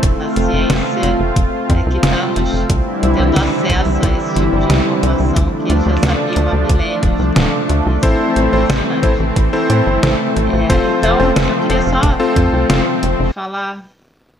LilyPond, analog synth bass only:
\new Staff \with { instrumentName = "Analog synth bass" } { \clef bass \time 4/4 \key f \lydian \tempo 4 = 90 f,,16 r16 f,,16 f,,16 f,,16 r16 f,,16 f,,16 f,,16 r16 f,16 c,16 f,,16 r16 f,,16 f,,16 | c,16 r16 c,16 c,16 c,16 r16 c,16 c,16 c,16 r16 g,,16 g,,16 c,16 r16 c,16 c,16 | d,16 r16 d,16 d,16 d,16 r16 d,16 d,16 d,16 r16 d,,16 c,16 d,,16 r16 d,16 c,16 | a,,16 r16 a,,16 a,,16 a,,16 r16 a,,16 a,,16 a,,16 r16 a,16 g,,16 a,,16 r16 a,,16 a,,16 |
f,,16 r16 f,,16 f,,16 f,,16 r16 f,,16 f,,16 f,,16 r16 f,16 c,16 f,,16 r16 f,,16 f,,16 | }